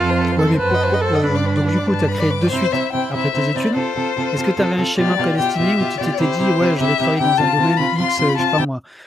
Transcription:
Already playing: F2 F4
0.00 A4 A5
0.10 C5 C6
0.18 A4 A5
0.27 C6
0.32 C5
0.38 A4 A5
0.43 A4
0.48 C6
0.54 C5
0.59 F#2 B4 A5
0.64 C5
0.70 F#5
0.74 D#5
0.81 C5 A5
0.89 F#5
0.94 D#5
1.01 A4 C5 A5
1.13 D#5 F#5
1.23 G2 D4 B4 B5
1.35 D5 D6
1.45 B4 B5
1.56 D5 D6
1.66 B4 B5
1.77 D5 D6
1.87 G2 B4 A5
2.00 D5
2.08 B4 B5
2.20 D5
2.30 B4 D6
2.42 D5
2.50 C3 E4 C5
2.72 C3 E4 C5 E5
2.93 C3 E4 C5 G5
3.13 C3 E4 C5 E5
3.34 C3 E4 C5
3.54 C3 E4 C5 D5
3.74 C3 F4 A4 C5
3.95 C3 F4 A4
4.16 C3 F4 A4
4.36 C3 F4 A4
4.57 C3 F4 A4
4.76 C3 F4 A4
4.96 B2 F4 G4 D5
5.18 B2 F4 G4
5.38 B2 F4 G4 G5
5.56 B2 F4 G4 E5
5.78 B2 F4 G4
5.98 B2 F4 G4 D5
6.17 C3 E4 G4 C5
6.39 C3 E4 G4
6.59 C3 E4 G4
6.78 C3 E4 G4 E5
6.99 C3 E4 G4
7.18 C3 E4 G4 G5
7.37 C3 F4 A5
7.58 C3 F4
7.77 C3 F4 B5
7.98 C3 F4 C6
8.18 C3 F4
8.29 B5
8.37 C3 F4 A5
8.58 C3 E4 G4 G5

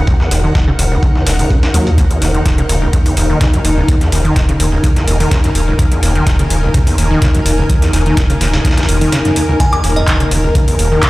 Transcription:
Already playing: D#4 A#4 F#5
0.07 D#2, kick, closed hi-hat
0.20 E2, snare
0.31 D#1 D#2, snare, closed hi-hat, open hi-hat
0.44 D#3
0.55 D#1 D#3, kick, snare, closed hi-hat
0.68 C#3
0.79 D#1 D#2, closed hi-hat, open hi-hat
0.92 C#2
1.03 C#3, kick, closed hi-hat
1.15 E2, snare
1.26 D#1 C#2, snare, closed hi-hat, open hi-hat
1.39 C#2, open hi-hat
1.50 D#3, kick, closed hi-hat
1.63 C#2, snare, closed hi-hat
1.74 D#2 F#3, open hi-hat
1.87 D#1, closed hi-hat
1.98 D#2, kick, closed hi-hat
2.10 E2, closed hi-hat
2.22 D#1 D#2, snare, closed hi-hat, open hi-hat
2.34 D#3, closed hi-hat
2.39 G#5
2.45 D#1 D#3, kick, snare, closed hi-hat
2.58 C#3, closed hi-hat
2.69 D#1 D#2, closed hi-hat, open hi-hat
2.82 C#2
2.93 C#3, kick, closed hi-hat
3.06 E2, open hi-hat
3.17 D#1 D#2, closed hi-hat, open hi-hat
3.30 D#3
3.41 C#3, kick, snare, closed hi-hat
3.53 F#2, closed hi-hat
3.65 D#1 D#2, closed hi-hat, open hi-hat
3.77 C#2
3.88 D#2, kick, closed hi-hat
4.01 E2, snare, closed hi-hat
4.12 D#1 D#2, snare, closed hi-hat, open hi-hat
4.25 D#3, closed hi-hat
4.36 D#1 D#3, kick, snare, closed hi-hat
4.49 C#3, closed hi-hat
4.60 D#1 D#2, closed hi-hat, open hi-hat
4.72 C#2
4.83 C#3, kick, closed hi-hat
4.96 E2, snare, closed hi-hat
5.07 D#1 D#2, closed hi-hat, open hi-hat
5.20 D#3, open hi-hat
5.31 C#3, kick, snare, closed hi-hat
5.44 F#2, snare, closed hi-hat
5.55 D#1 D#2, closed hi-hat, open hi-hat
5.68 C#2
5.79 D#2, kick, closed hi-hat
5.92 E2, closed hi-hat
6.03 D#1 D#2, snare, closed hi-hat, open hi-hat
6.15 D#3, closed hi-hat
6.27 D#1 D#3, kick, snare, closed hi-hat
6.39 C#3, closed hi-hat
6.50 D#1 D#2, closed hi-hat, open hi-hat
6.63 C#2
6.74 C#3, kick, closed hi-hat
6.87 E2, open hi-hat
6.98 D#1 D#2, closed hi-hat, open hi-hat
7.11 D#3
7.22 C#3, kick, snare, closed hi-hat
7.34 F#2, closed hi-hat
7.45 D#1 D#2, closed hi-hat, open hi-hat
7.58 C#2
7.69 D#2, kick, closed hi-hat
7.82 E2, snare, closed hi-hat
7.93 D#1 D#2, snare, closed hi-hat, open hi-hat
8.06 D#3, closed hi-hat
8.17 D#1 D#3, kick, snare, closed hi-hat
8.30 C#3, closed hi-hat
8.41 D#1 D#2, snare, closed hi-hat, open hi-hat
8.54 C#2, snare, closed hi-hat
8.65 C#3, kick, snare, closed hi-hat
8.71 snare, closed hi-hat
8.77 E2, snare, closed hi-hat
8.83 snare, closed hi-hat
8.88 D#1 D#2, closed hi-hat, open hi-hat
9.01 D#3, open hi-hat
9.12 C#3, snare, closed hi-hat
9.25 F#2, snare, closed hi-hat
9.36 D#2, closed hi-hat, open hi-hat
9.49 C#2
9.60 D#2 G#5, kick, closed hi-hat
9.72 E2 G#5, closed hi-hat, high woodblock
9.84 D#1 D#2, snare, closed hi-hat, open hi-hat
9.96 E2 D#5, closed hi-hat
10.01 F#5
10.07 D#1 D#3, kick, snare, clap, closed hi-hat
10.20 C#3, closed hi-hat
10.31 D#1 D#2, closed hi-hat, open hi-hat
10.44 C#2
10.55 C#3, kick, closed hi-hat
10.68 E2, open hi-hat
10.79 D#1 D#2, closed hi-hat, open hi-hat
10.92 D#3
11.03 C#3, kick, snare, clap, closed hi-hat

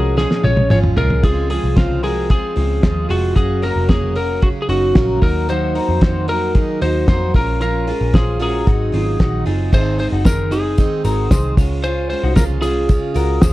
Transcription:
Already playing: C2 F3 G#3 C#4 F#4 G#4 A#4
0.17 A#2 F3 G#3 C#4 F4 G#4, snare
0.31 snare
0.43 A#1 F3 G#3 C#4 F4 C#5, high tom
0.57 high tom
0.70 G#1 A#2 F3 G#3 C#4 F4 G#4 C#5, mid tom
0.84 mid tom
0.96 C2 F3 G#3 C#4 F4 G#4 A#4, floor tom
1.10 floor tom
1.23 C#2 C#3 F3 G#3 C4 C#4 F4 G#4, kick, closed hi-hat
1.50 F3 G#3 C4 F4 G#4, open hi-hat
1.64 C2
1.76 C#3 F3 G#3 C4 F4 G#4 C5, kick, snare, closed hi-hat
2.03 F3 G#3 C4 F#4 G#4 A#4, open hi-hat
2.29 C#3 F3 G#3 C4 F4 G#4, kick, closed hi-hat
2.56 C#2 F3 G#3 C4 C#4 F4, open hi-hat
2.83 D#2 C#3 F3 G#3 C4 F4 G#4, kick, snare, closed hi-hat
3.09 F1 F3 G#3 C4 F4 F#4 G#4, open hi-hat
3.36 F#1 F#2 C#3 F#3 A#3 C#4 F#4 G#4, kick, closed hi-hat
3.62 F#3 A#3 C#4 F#4 A#4, open hi-hat
3.76 F1
3.89 F#2 C#3 F#3 A#3 C#4 G#4 A#4 C#5, kick, snare, closed hi-hat
4.16 F#3 A#3 C#4 F#4 A#4, open hi-hat
4.42 C#3 F#3 A#3 C#4 F#4 G#4, kick, closed hi-hat
4.62 G#4
4.69 F#1 F#3 A#3 C#4 D#4 F#4, open hi-hat
4.95 A#1 F#2 C#3 F#3 A#3 C#4 F#4 A#4, kick, snare, closed hi-hat
5.21 D#2 F#3 A#3 D#4 F#4 A#4, kick, open hi-hat
5.49 D#3 F#3 A#3 D#4 F#4 C5, closed hi-hat
5.75 F#3 A#3 D#4 F#4 A#4, open hi-hat
5.89 F2
6.01 D#3 F#3 A#3 D#4 F#4 C5, kick, snare, closed hi-hat
6.28 F#3 A#3 D#4 F#4 A#4, open hi-hat
6.54 D#3 F#3 A#3 D#4 G#4, kick, closed hi-hat
6.81 D#2 F#3 A#3 D#4 F#4 C5, open hi-hat
7.08 F2 D#3 F#3 A#3 D#4 F#4 A#4 C5, kick, snare, closed hi-hat
7.34 A#1 G#3 C#4 F4 A#4, kick, open hi-hat
7.61 A#2 F3 G#3 C#4 F4 A#4, closed hi-hat
7.87 G#3 C#4 F4 G#4, open hi-hat
8.01 A#1
8.14 A#2 F3 G#3 C#4 F4 G#4 C5, kick, snare, closed hi-hat
8.40 G#3 C#4 F4 F#4 G#4 A#4, open hi-hat
8.66 G#1 D#3 F#3 C4 D#4 F#4, kick, closed hi-hat
8.92 G#1 F#3 C4 C#4 D#4 F4, open hi-hat
9.19 A#1 G#2 D#3 F#3 C4 D#4 F#4, kick, snare, closed hi-hat
9.46 F#1 F#3 C4 D#4 F4 G#4, open hi-hat
9.72 G#1 G#2 D#3 G#3 C4 D#4 G#4 C5, kick, crash, tambourine
9.98 G#3 C4 D#4 C5, open hi-hat
10.12 F#1 D#4 F#4
10.24 D#3 G#3 C4 D#4 G#4 A#4, kick, snare, closed hi-hat, tambourine
10.51 G#3 C4 D#4 G#4, open hi-hat, tambourine
10.78 G#2 D#3 G#3 C4 D#4, kick, closed hi-hat, tambourine
11.04 G#1 G#3 C4 D#4 F#4 A#4, open hi-hat, tambourine
11.31 C2 D#3 G#3 C4 D#4 G#4 C5, kick, snare, closed hi-hat, tambourine
11.57 C#2 G#3 C#4 F4 G#4 C#5, kick, open hi-hat, tambourine
11.84 C#3 G#3 C#4 F4 G#4 C5, closed hi-hat
12.10 G#3 C#4 F4 C5, open hi-hat
12.24 C2 D#4 F#4
12.36 C#3 G#3 C#4 F4 G#4 A#4, kick, snare, closed hi-hat, tambourine
12.40 F4
12.62 G#3 C#4 F4 G#4, open hi-hat, tambourine
12.89 C#3 G#3 C#4 F4, kick, closed hi-hat, tambourine
13.14 C#2 G#3 C#4 F4 F#4 A#4, open hi-hat, tambourine
13.41 C#3 G#3 C#4 F4 G#4 C5, kick, snare, closed hi-hat, tambourine

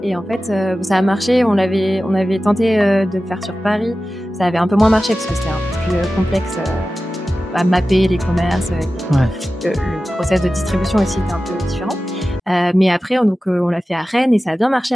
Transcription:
Already playing: F#2 F#3 G#3 B3 C#4 E4 F#4 G#4 B4
0.33 low woodblock
0.95 low woodblock
2.33 F#4
2.81 low woodblock
3.43 low woodblock
4.76 E1 A3 D4 E4, kick, closed hi-hat, downlifter, cabasa
4.80 E3 B3 D4 F#4 A4 B4
5.11 C#5, cabasa
5.28 B1, kick, closed hi-hat, cabasa, low woodblock
5.42 closed hi-hat, cabasa
5.71 E1 A3 D4 E4 F#4 B4 E5, cabasa
5.90 kick, closed hi-hat, cabasa, low woodblock
6.03 D5, snare, closed hi-hat, cabasa
6.21 E1
6.34 A4, kick, cabasa
6.49 A3 D4 E4, closed hi-hat, cabasa
6.54 F#4 C#5
6.65 E1, closed hi-hat, cabasa
6.96 closed hi-hat, cabasa
7.14 closed hi-hat, cabasa
7.24 E1 A3 D4 E4, kick, closed hi-hat, cabasa
7.29 F#4 B4
7.58 cabasa
7.76 B1, kick, closed hi-hat, cabasa, low woodblock
7.89 closed hi-hat, cabasa
8.18 E1 A3 D4 E4 F#4 B4, cabasa
8.37 kick, closed hi-hat, cabasa, low woodblock
8.51 snare, closed hi-hat, cabasa
8.68 E1
8.82 kick, cabasa
8.96 A3 D4 E4, closed hi-hat, cabasa
9.01 F#4 C#5
9.13 E1, closed hi-hat, cabasa
9.44 kick, closed hi-hat, cabasa
9.61 closed hi-hat, cabasa
9.71 F#1 F#3 G#3 C#4 E4 B4, kick, closed hi-hat, cabasa
9.75 F#4 G#4 B4
10.05 E5, cabasa
10.23 C#2, kick, closed hi-hat, cabasa, low woodblock
10.36 D#5, closed hi-hat, cabasa
10.66 F#1 G#3 C#4 E4 F#4 B4, cabasa
10.70 C#5
10.84 kick, closed hi-hat, cabasa, low woodblock
10.98 G#4, snare, closed hi-hat, cabasa
11.16 F#1
11.29 kick, cabasa
11.43 G#3 C#4 E4, closed hi-hat, cabasa
11.48 F#4 C#5
11.60 F#1, closed hi-hat, cabasa
11.90 closed hi-hat, cabasa
12.08 closed hi-hat, cabasa
12.18 F#1 G#3 C#4 E4, kick, closed hi-hat, cabasa
12.23 F#4 B4

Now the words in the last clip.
Et en fait, euh, ça a marché. On avait on avait tenté de le faire sur Paris. Ça avait un peu moins marché parce que c'était un peu plus complexe à mapper les commerces, les, le, le, process de distribution aussi était un peu différent. Euh, mais après, on, donc on l'a fait à Rennes et ça a bien marché